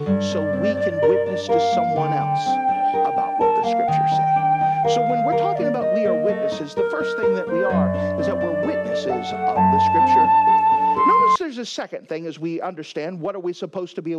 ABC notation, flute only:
X:1
M:4/4
L:1/16
Q:1/4=63
K:Gm
V:1 name="Flute"
d6 f2 g6 a f | g4 f3 d e3 z B3 c | d6 ^f2 a6 c'2 |]